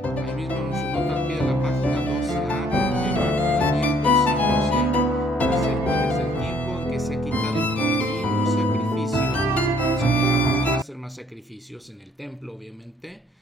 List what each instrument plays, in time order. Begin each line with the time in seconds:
0.04 grand piano C2 C3, cello C3, violin C5
0.15 cello D3, violin D5
0.26 cello C3, violin C5
0.48 cello E3, grand piano G3 E4 C5, violin E5
0.72 cello G3, violin G5
0.94 grand piano D2 D3 F3 F4 B4, cello F3, violin F5
1.16 cello E3, violin E5
1.40 grand piano C2 C3 G3 E4 C5, cello D3, violin D5
1.61 cello C3, violin C5
1.83 grand piano D2 D3, cello D3, violin D5
1.95 cello E3, violin E5
2.06 cello D3, violin D5
2.28 cello F3, grand piano F3 F4 A4, violin F5
2.50 cello A3, violin A5
2.71 grand piano E1 E2 G3 E4 C#5, cello G3, violin G5
2.93 cello F#3, violin F#5
3.16 grand piano D2 D3 A3 F4 D5, cello E3, violin E5
3.37 cello F3, violin F5
3.60 grand piano D2 D3, cello A3, violin A5
3.83 cello D4, violin D6
4.04 grand piano B3 F4 B4, cello B3, violin B5
4.26 cello A3, violin A5
4.37 cello G#3, violin G#5
4.49 grand piano D2 D3
4.71 cello B3, violin B5
4.93 grand piano B3 E4 B4, cello B3, violin B5
5.40 grand piano C2 C3 A3 E4 C5, cello E3, violin E5
5.51 cello F3, violin F5
5.62 cello E3, violin E5
5.86 grand piano D2 D3 A3 B3 B4, cello G3, violin G5
6.10 cello F3, violin F5
6.35 grand piano E1 E2, cello E3, violin E5
6.85 grand piano G#3 B3 B4
7.32 grand piano A2, cello C4, violin C6
7.55 grand piano E3, cello E4, violin E6
7.78 grand piano C4, cello D4, violin D6
8.01 grand piano A3, cello C4, violin C6
8.23 grand piano G#2, cello B3, violin B5
8.46 grand piano E4 B4
8.69 grand piano A2
8.91 grand piano E4 A4
9.13 grand piano C2, cello E4, violin E6
9.35 grand piano G2, cello G4, violin G6
9.57 grand piano E4, cello F4, violin F6
9.78 grand piano C4, cello E4, violin E6
10.00 grand piano B1, cello D4, violin D6
10.23 grand piano F4 G4
10.45 grand piano C2
10.65 cello E4, grand piano E4 G4, violin E6